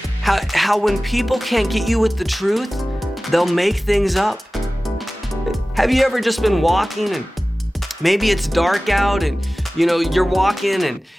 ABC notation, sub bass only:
X:1
M:4/4
L:1/16
Q:"Swing 16ths" 1/4=131
K:Ador
V:1 name="Sub bass" clef=bass
A,,,3 A,,, z3 E,,,3 C,, z2 A,,,3 | C,,3 C,, z3 G,,,3 z6 | G,,,3 G,,, z3 D,,,3 B,,, z2 E,,,3 | E,,,3 E,,, z3 B,,,3 z6 |
A,,,3 A,,, z3 E,,,3 C,, z2 A,,,3 | C,,3 C,, z3 G,,,3 z6 |]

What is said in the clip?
how, how when people can't get you with the truth, they'll make things up? Have you ever just been walking and maybe it's dark out and you know you're walking and